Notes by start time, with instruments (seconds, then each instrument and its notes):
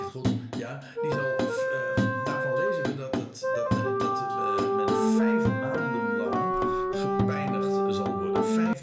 0.25 riq, frame drum
0.53 riq, frame drum
0.82 riq
0.97 accordion A#4
1.12 accordion C5, frame drum
1.39 riq, frame drum
1.49 accordion A#4
1.58 accordion C5
1.97 riq, frame drum
2.26 riq, frame drum
2.56 riq
2.85 riq, frame drum
3.13 riq, frame drum
3.43 accordion C5
3.54 accordion D5
3.65 accordion C5
3.71 riq, frame drum
3.85 accordion G4
4.00 riq, frame drum
4.30 riq
4.58 riq, frame drum
4.88 oud A3, accordion A4, riq, frame drum
5.17 accordion A#4
5.45 oud C4, accordion C5, frame drum
5.74 oud A#3, accordion A#4, frame drum
6.25 accordion G4
6.31 accordion F#4, frame drum
6.35 oud F#3
6.62 frame drum
6.91 oud G3, accordion G4
7.19 frame drum
7.48 frame drum
8.06 frame drum
8.34 oud A3, accordion A4, frame drum
8.65 oud A#3, accordion A#4